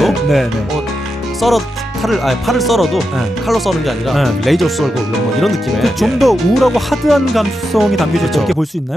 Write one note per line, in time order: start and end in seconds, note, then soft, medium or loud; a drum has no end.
0.00 0.48 B1 medium
0.00 0.14 G#3 medium
0.00 0.15 B3 medium
0.00 0.15 D#4 medium
0.00 0.15 G#4 medium
0.00 0.16 G#4 medium
0.15 0.34 B4 medium
0.15 muted steel-string acoustic guitar stroke medium
0.15 high bongo medium
0.15 high conga soft
0.15 low conga medium
0.15 high timbale medium
0.15 long guiro medium
0.15 maracas medium
0.34 0.69 D#5 medium
0.34 high bongo soft
0.34 high conga soft
0.34 maracas soft
0.51 1.35 C#2 medium
0.51 0.86 G#3 soft
0.51 0.86 B3 soft
0.51 0.87 D#4 soft
0.51 0.87 G#4 soft
0.51 high bongo soft
0.51 low bongo medium
0.51 high conga medium
0.51 high timbale medium
0.51 low timbale medium
0.51 short guiro medium
0.51 maracas soft
0.69 0.87 G#4 medium
0.69 high bongo soft
0.69 high conga soft
0.69 high timbale medium
0.69 short guiro medium
0.69 maracas medium
0.87 1.40 C#3 medium
0.87 1.40 F3 medium
0.87 1.40 G#3 medium
0.87 1.40 C#4 medium
0.87 1.22 C#4 medium
0.87 1.39 F4 medium
0.87 high bongo medium
0.87 high conga soft
0.87 long guiro medium
0.87 maracas medium
1.05 high conga soft
1.05 high timbale loud
1.05 maracas soft
1.23 1.58 F4 medium
1.23 high bongo medium
1.23 high conga medium
1.23 low timbale medium
1.23 short guiro medium
1.23 maracas soft
1.40 1.90 G#1 medium
1.40 1.58 F3 medium
1.40 1.58 G#3 medium
1.40 1.58 C#4 medium
1.40 1.58 F4 medium
1.40 high bongo soft
1.40 high conga soft
1.40 short guiro medium
1.40 maracas medium
1.58 1.76 G#4 medium
1.58 muted steel-string acoustic guitar stroke medium
1.58 high bongo medium
1.58 high conga soft
1.58 high timbale medium
1.58 long guiro medium
1.58 maracas medium
1.76 2.11 C#4 medium
1.76 high bongo soft
1.76 high conga soft
1.76 high timbale loud
1.76 maracas soft
1.94 2.77 B1 medium
1.94 2.29 F3 soft
1.94 2.29 G#3 medium
1.94 2.30 C#4 soft
1.94 2.30 F4 medium
1.94 high bongo soft
1.94 low bongo medium
1.94 high conga soft
1.94 low timbale medium
1.94 short guiro medium
1.94 maracas soft
2.11 2.29 D#4 medium
2.11 high bongo soft
2.11 high conga medium
2.11 high timbale medium
2.11 short guiro medium
2.11 maracas medium
2.29 2.82 B2 medium
2.29 2.82 F#3 medium
2.29 2.82 B3 medium
2.29 2.82 D#4 medium
2.29 2.47 F#4 medium
2.29 2.81 F#4 medium
2.29 high bongo medium
2.29 high timbale medium
2.29 long guiro medium
2.29 maracas medium
2.47 2.82 B3 medium
2.47 high conga soft
2.47 maracas soft
2.65 high bongo medium
2.65 high conga medium
2.65 high timbale medium
2.65 low timbale medium
2.65 short guiro medium
2.65 maracas soft
2.82 3.33 F#2 medium
2.82 2.99 F#3 medium
2.82 2.99 B3 medium
2.82 3.00 D#4 medium
2.82 2.99 F#4 medium
2.82 high bongo soft
2.82 short guiro medium
2.82 maracas medium
3.00 3.18 F#4 medium
3.00 muted steel-string acoustic guitar stroke medium
3.00 high bongo medium
3.00 high conga soft
3.00 low conga medium
3.00 high timbale medium
3.00 long guiro medium
3.00 maracas loud
3.18 3.53 B4 medium
3.18 high bongo soft
3.18 high conga soft
3.18 low conga medium
3.18 maracas soft
3.36 4.19 A#1 medium
3.36 3.71 F#3 soft
3.36 3.71 B3 soft
3.36 3.71 D#4 soft
3.36 3.72 F#4 medium
3.36 high bongo soft
3.36 low bongo medium
3.36 high conga medium
3.36 high timbale loud
3.36 low timbale medium
3.36 short guiro medium
3.36 maracas soft
3.54 3.71 F4 medium
3.54 high bongo soft
3.54 high timbale medium
3.54 short guiro medium
3.54 maracas medium
3.71 4.24 D3 medium
3.71 4.06 A#3 medium
3.71 4.25 A#3 medium
3.71 4.24 D4 medium
3.71 4.23 F4 medium
3.71 high bongo medium
3.71 high conga soft
3.71 long guiro medium
3.71 maracas medium
3.89 high conga soft
3.89 high timbale medium
3.89 maracas soft
4.07 4.42 D4 medium
4.07 high bongo medium
4.07 high conga medium
4.07 low timbale medium
4.07 short guiro medium
4.07 maracas soft
4.24 4.75 F2 medium
4.24 4.41 A#3 medium
4.24 4.42 D4 medium
4.24 4.42 F4 medium
4.24 high bongo soft
4.24 high conga soft
4.24 short guiro medium
4.24 maracas medium
4.42 4.60 F4 medium
4.42 muted steel-string acoustic guitar stroke medium
4.42 high bongo medium
4.42 high conga soft
4.42 high timbale medium
4.42 long guiro medium
4.42 maracas medium
4.60 4.95 A#3 medium
4.60 high bongo medium
4.60 high conga soft
4.60 high timbale medium
4.60 maracas soft
4.78 5.61 G#2 medium
4.78 5.13 D3 soft
4.78 5.14 A#3 soft
4.78 5.14 D4 medium
4.78 5.14 F4 medium
4.78 high bongo loud
4.78 high conga soft
4.78 low timbale medium
4.78 short guiro medium
4.78 maracas soft
4.96 5.14 G#4 medium
4.96 low bongo medium
4.96 high conga medium
4.96 high timbale medium
4.96 short guiro medium
4.96 maracas medium
5.13 5.67 D#3 medium
5.13 5.67 G#3 medium
5.13 5.67 B3 medium
5.13 5.67 D#4 medium
5.13 5.66 G#4 medium
5.13 5.31 B4 medium
5.13 high bongo medium
5.13 high conga soft
5.13 high timbale medium
5.13 long guiro medium
5.13 claves medium
5.13 maracas medium
5.32 5.66 D#4 medium
5.32 maracas soft
5.49 high bongo medium
5.49 high conga medium
5.49 high timbale medium
5.49 low timbale medium
5.49 short guiro medium
5.49 maracas soft
5.67 6.17 D#2 medium
5.67 5.85 G#3 medium
5.67 5.85 B3 medium
5.67 5.85 D#4 medium
5.67 5.84 G#4 medium
5.67 5.85 G#4 medium
5.67 high bongo soft
5.67 short guiro medium
5.67 maracas medium
5.85 6.02 B4 medium
5.85 muted steel-string acoustic guitar stroke medium
5.85 high bongo medium
5.85 high conga soft
5.85 low conga medium
5.85 high timbale medium
5.85 long guiro medium
5.85 claves medium
5.85 maracas medium
6.02 6.37 D#5 medium
6.02 high bongo soft
6.02 high conga soft
6.02 low conga medium
6.02 maracas soft
6.20 7.04 A#1 medium
6.20 6.56 G#3 soft
6.20 6.56 B3 soft
6.20 6.56 D#4 soft
6.20 6.57 G#4 medium
6.20 high bongo soft
6.20 low bongo medium
6.20 high conga medium
6.20 high timbale loud
6.20 low timbale medium
6.20 short guiro medium
6.20 claves medium
6.20 maracas soft
6.38 6.56 F4 medium
6.38 high bongo soft
6.38 high conga soft
6.38 high timbale medium
6.38 short guiro medium
6.38 maracas medium
6.56 7.09 D3 medium
6.56 6.91 A#3 medium
6.56 7.09 A#3 medium
6.56 7.09 D4 medium
6.56 7.09 F4 medium
6.56 high bongo medium
6.56 high conga soft
6.56 long guiro medium
6.56 maracas medium
6.74 high conga soft
6.74 high timbale medium
6.74 claves medium
6.74 maracas soft
6.92 7.26 D4 medium
6.92 high bongo medium
6.92 high conga medium
6.92 low timbale medium
6.92 short guiro medium
6.92 maracas soft
7.08 7.59 F2 medium
7.08 7.27 A#3 soft
7.08 7.27 D4 medium
7.08 7.27 F4 medium
7.08 high bongo soft
7.08 high conga soft
7.08 short guiro medium
7.08 maracas medium
7.27 7.44 F4 medium
7.27 muted steel-string acoustic guitar stroke medium
7.27 high bongo medium
7.27 high conga soft
7.27 high timbale medium
7.27 long guiro medium
7.27 maracas loud
7.45 7.79 A#3 medium
7.45 high bongo soft
7.45 high conga soft
7.45 high timbale medium
7.45 claves medium
7.45 maracas soft
7.63 8.46 F2 loud
7.63 7.98 D3 soft
7.63 7.98 A#3 medium
7.63 7.99 D4 soft
7.63 7.99 F4 medium
7.63 high bongo soft
7.63 low bongo medium
7.63 high conga soft
7.63 low timbale medium
7.63 short guiro medium
7.63 maracas soft
7.80 7.98 B3 medium
7.80 high bongo soft
7.80 high conga medium
7.80 high timbale medium
7.80 short guiro medium
7.80 maracas medium
7.98 8.53 F3 medium
7.98 8.51 G#3 medium
7.98 8.52 B3 medium
7.98 8.16 F4 medium
7.98 8.51 F4 medium
7.98 high bongo medium
7.98 high conga soft
7.98 high timbale medium
7.98 long guiro medium
7.98 claves medium
7.98 maracas medium
8.15 8.50 G#3 loud
8.15 high conga soft
8.15 maracas soft
8.34 high bongo medium
8.34 high conga medium
8.34 high timbale medium
8.34 low timbale medium
8.34 short guiro medium
8.34 maracas soft